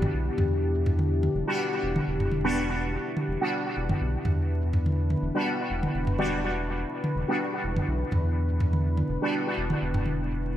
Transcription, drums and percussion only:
0.02 mid tom, high tom
0.38 mid tom, high tom
0.86 mid tom
0.99 high tom
1.23 high tom
1.96 high tom
2.20 mid tom
2.31 high tom
3.17 high tom
3.89 mid tom, high tom
4.25 mid tom, high tom
4.73 mid tom
4.86 high tom
5.10 high tom
5.83 high tom
6.07 mid tom
6.19 high tom
7.04 high tom
7.76 mid tom, high tom
8.12 mid tom, high tom
8.60 mid tom
8.73 high tom
8.97 high tom
9.70 high tom
9.94 mid tom
10.06 high tom

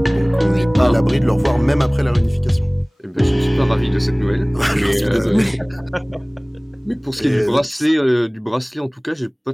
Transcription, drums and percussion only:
0.05 cross-stick, closed hi-hat
0.40 closed hi-hat
0.75 kick, closed hi-hat
1.09 closed hi-hat
1.45 cross-stick, closed hi-hat
1.80 closed hi-hat
2.15 kick, closed hi-hat
2.49 kick, closed hi-hat
3.19 kick, crash

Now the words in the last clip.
Donc on n'est pas à l'abri de le revoir même après la réunification. Eh ben, je ne suis pas ravi de cette nouvelle. Euh, mais, pour ce qui est du bracelet, euh, du bracelet, en tout cas, j'ai pas